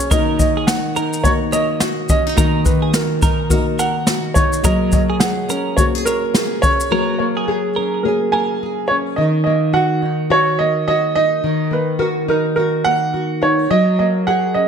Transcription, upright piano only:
Already playing: C#5
0.11 D#5
0.39 D#5
0.67 F#5
1.24 C#5
1.53 D#5
2.10 D#5
2.65 B4
2.95 A#4
3.51 A#4
3.79 F#5
4.34 C#5
4.64 D#5
4.93 D#5
5.20 F#5
5.77 C#5
6.05 A#4
6.62 C#5
7.19 C#5
7.48 G#4
8.03 A#4
8.32 G#5
8.88 C#5
9.16 D#5
9.44 D#5
9.74 F#5
10.31 C#5
10.59 D#5
10.88 D#5
11.15 D#5
11.73 B4
12.00 A#4
12.30 A#4
12.56 A#4
12.85 F#5
13.43 C#5
13.71 D#5
13.99 D#5
14.27 F#5
14.54 D#5

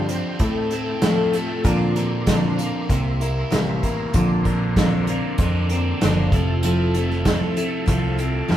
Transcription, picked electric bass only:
Already playing: G2
0.40 A2
1.03 A2
1.65 A#2
2.90 C2
3.53 A1
4.14 A#1
5.39 F2
6.03 F#1
6.32 F1
7.88 C2
8.51 G2

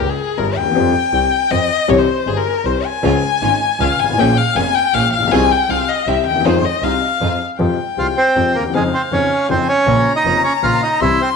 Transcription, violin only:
0.00 G4
0.09 G#4
0.38 A#4
0.57 G5
1.51 D#5
1.89 C#5
1.99 C5
2.28 G#4
2.37 A#4
2.66 C5
2.85 G#5
3.80 F5
4.00 G#5
4.19 G5
4.37 F5
4.56 G#5
4.75 G5
4.94 F5
5.13 F5
5.32 G#5
5.51 G5
5.70 F5
5.89 D#5
6.08 E5
6.27 G5
6.46 C5
6.65 D#5
6.83 F5
7.60 G5
8.74 F5
9.49 G#5
9.86 A#5
11.00 C6

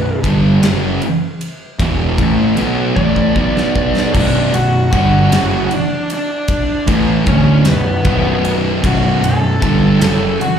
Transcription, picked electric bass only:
Already playing: B0
0.24 G1
0.61 F#1
1.79 E1
2.18 A1
2.56 B1
2.96 A1
3.35 B1
4.15 B0
4.53 B0
4.93 G1
5.31 F#1
6.87 A1
7.26 D1
7.66 B0
8.05 B0
8.83 B0
9.23 B0
9.62 G1
10.01 F#1

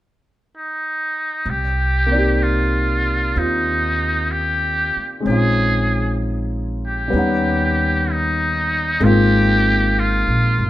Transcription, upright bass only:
1.46 C2
3.36 D#2
4.97 muted upright bass stroke
5.26 A#1
7.13 D#2
9.01 G#1
10.27 A#1
10.58 G1

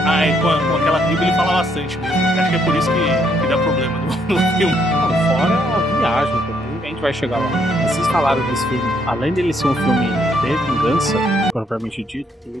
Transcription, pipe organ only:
Already playing: D2 A2
2.29 D2 A2
6.78 D2 A2
11.24 D2 A2

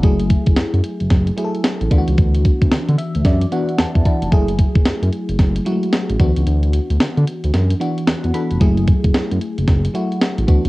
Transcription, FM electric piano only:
0.03 F#3 A3 E4 G#4
1.37 F#3 A3 E4 G#4
1.44 A4
1.91 E3 B3 D4 F4
1.98 F#4
2.98 E5
3.25 D5
3.51 E3 B3 D4 F#4 F#5
3.79 A5
4.05 E3 B3 D4 E4 A5
4.32 F#3 A3 E4 G#4
5.65 F#3 G#3 E4 F#4
5.72 A3
6.19 E3 B3 D4 F#4
7.80 E3 B3 D4 F#4
8.07 F#5
8.34 E3 B3 D4 A4 B5
8.60 F#3 A3 E4 G#4
9.94 F#3 A3 E4 F#4
10.47 E3 B3 D4 F#4

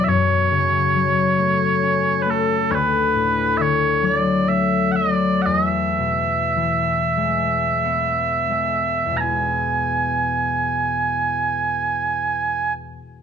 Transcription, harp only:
Already playing: E2 B2 E3 F#3 B3
0.07 F#2
0.51 C#3
0.95 F#3
1.38 A3
1.83 C#4
2.26 A3
2.71 D2
3.15 A2
3.60 D3
4.02 F#3
4.47 A3
4.94 F#3
5.46 E2
5.99 B2
6.56 E3
7.17 G#3
7.84 B3 F#5
8.50 G#3 E5
9.06 E2
9.12 B2
9.18 B3
9.23 E4
9.29 G#4
9.36 E5

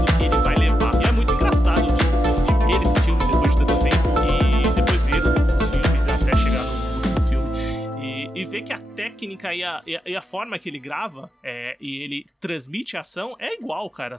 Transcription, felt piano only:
Already playing: D4 F4 B4 F5
0.20 D4 F4 B4 F5
0.56 D4 F4 B4 F5
0.93 D4 F4 B4 F5
1.41 D4 F4 B4 E5
1.76 D4 F4 B4 F5
2.13 D4 F4 B4 F5
2.48 D4 F4 B4 F5
2.85 D4 F4 B4 F5
3.33 D4 F4 B4 E5
3.68 D4 F4 B4 F5
4.05 D4 F4 B4 F5
4.41 D4 F4 B4 F5
4.77 D4 F4 B4 F5
5.25 D4 E4 F4 B4
5.84 D4 F4 B4 E5
6.32 C4 E4 A4 E5

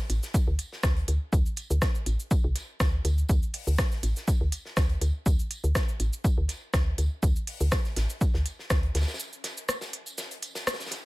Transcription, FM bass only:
0.10 A1
0.47 D2
0.83 D2
1.08 D2
1.33 D2
1.70 D2
2.06 A1
2.44 C2
2.80 D2
3.05 D2
3.29 D2
3.67 D2
4.03 A1
4.41 D2
4.77 D2
5.01 D2
5.26 D2
5.64 D2
6.00 A1
6.38 D2
6.74 D2
6.98 D2
7.23 D2
7.61 D2
7.97 A1
8.34 D2
8.70 D2
8.95 D2

